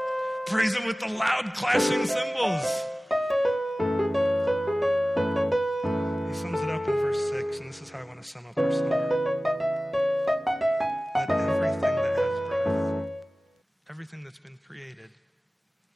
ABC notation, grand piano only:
X:1
M:4/4
L:1/16
Q:"Swing 16ths" 1/4=88
K:F#dor
V:1 name="Grand piano"
z8 z2 [=G,B,=C=DA]2 [=ce]2 [=df] [ce]- | [=ce] z d ^c B2 A G c2 B G c2 B c | B6 A2 G4 z4 | z2 c2 d B c d e2 c2 d f e g- |
g f d c e d c B2 c4 z3 |]
V:2 name="Grand piano" clef=bass
z16 | z6 [F,,E,A,]8 [F,,E,A,]2 | z2 [F,,E,A,]12- [F,,E,A,]2 | z2 [C,E,B,]12- [C,E,B,]2 |
z2 [F,,E,A,]8 [F,,E,A,]2 z4 |]